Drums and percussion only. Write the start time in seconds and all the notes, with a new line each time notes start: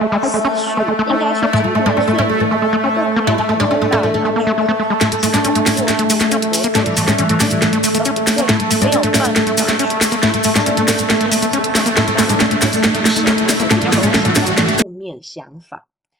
5.01 snare, closed hi-hat, maracas
5.12 closed hi-hat
5.23 open hi-hat, maracas
5.34 snare, closed hi-hat, maracas
5.44 closed hi-hat, maracas
5.55 closed hi-hat
5.66 snare, open hi-hat, maracas
5.77 closed hi-hat, maracas
5.88 snare, closed hi-hat, maracas
5.99 closed hi-hat
6.10 open hi-hat, maracas
6.20 snare, closed hi-hat, maracas
6.31 closed hi-hat, maracas
6.42 closed hi-hat
6.53 open hi-hat, maracas
6.64 closed hi-hat, maracas
6.75 snare, closed hi-hat, maracas
6.86 closed hi-hat
6.97 open hi-hat, maracas
7.08 snare, closed hi-hat, maracas
7.18 closed hi-hat, maracas
7.29 closed hi-hat
7.40 snare, open hi-hat, maracas
7.50 closed hi-hat, maracas
7.62 snare, closed hi-hat, maracas
7.73 closed hi-hat
7.84 open hi-hat, maracas
7.94 closed hi-hat, maracas
8.05 closed hi-hat, maracas
8.16 closed hi-hat
8.27 snare, open hi-hat, maracas
8.38 closed hi-hat, maracas
8.49 snare, closed hi-hat, maracas
8.60 closed hi-hat
8.71 open hi-hat, maracas
8.81 closed hi-hat, maracas
8.92 closed hi-hat, maracas
9.03 closed hi-hat
9.14 snare, open hi-hat, maracas
9.25 closed hi-hat, maracas
9.36 snare, closed hi-hat, maracas
9.47 closed hi-hat
9.58 open hi-hat, maracas
9.68 snare, closed hi-hat, maracas
9.79 closed hi-hat, maracas
9.90 closed hi-hat
10.01 snare, open hi-hat, maracas
10.12 closed hi-hat, maracas
10.23 snare, closed hi-hat, maracas
10.34 closed hi-hat
10.44 open hi-hat, maracas
10.55 snare, closed hi-hat, maracas
10.66 closed hi-hat, maracas
10.77 closed hi-hat
10.88 snare, open hi-hat, maracas
10.98 closed hi-hat, maracas
11.10 snare, closed hi-hat, maracas
11.21 closed hi-hat
11.32 open hi-hat, maracas
11.42 closed hi-hat, maracas
11.53 closed hi-hat, maracas
11.64 closed hi-hat
11.75 snare, open hi-hat, maracas
11.86 closed hi-hat, maracas
11.97 snare, closed hi-hat, maracas
12.08 closed hi-hat
12.18 snare, open hi-hat, maracas
12.29 closed hi-hat, maracas
12.40 snare, closed hi-hat, maracas
12.51 closed hi-hat
12.61 snare, open hi-hat, maracas
12.73 closed hi-hat, maracas
12.83 snare, closed hi-hat, maracas
12.95 closed hi-hat
13.05 snare, open hi-hat, maracas
13.16 closed hi-hat, maracas
13.27 snare, closed hi-hat, maracas
13.38 closed hi-hat
13.49 snare, open hi-hat, maracas
13.60 closed hi-hat, maracas
13.70 snare, closed hi-hat, maracas
13.82 closed hi-hat
13.92 snare, open hi-hat, maracas
14.03 closed hi-hat, maracas
14.14 snare, closed hi-hat, maracas
14.25 closed hi-hat
14.35 snare, open hi-hat, maracas
14.46 closed hi-hat, maracas
14.57 snare, closed hi-hat, maracas
14.68 closed hi-hat
14.78 maracas